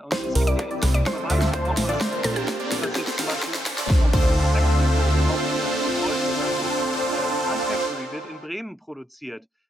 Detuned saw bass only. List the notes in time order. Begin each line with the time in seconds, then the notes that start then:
0.35 C2
0.83 C2
1.30 D2
1.54 D2
1.77 A1
2.24 A#1
2.72 A#1
3.19 A1
3.43 A1
3.66 E2
3.90 D2
4.13 D2